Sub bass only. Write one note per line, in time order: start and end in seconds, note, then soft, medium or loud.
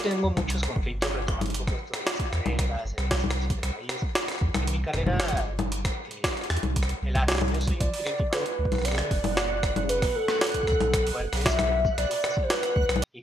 0.24 0.32 E2 medium
0.37 0.68 C2 medium
0.76 1.72 G1 medium
2.33 2.40 E2 medium
2.46 2.76 C2 medium
2.85 2.93 G1 medium
2.98 3.55 C2 medium
3.63 3.71 C2 loud
4.41 4.49 E2 medium
4.54 4.85 C2 medium
4.94 5.90 G1 medium
6.50 6.58 E2 medium
6.63 6.94 C2 medium
7.02 7.72 C2 medium
7.80 7.88 B1 loud
8.59 8.67 D2 medium
8.72 9.03 B1 medium
9.11 10.07 F#1 medium
10.67 10.75 D2 medium
10.80 11.11 B1 medium
11.20 11.27 F#1 medium
11.33 11.90 B1 medium
11.98 12.06 B1 loud
12.76 12.84 D2 loud
12.89 13.04 B1 medium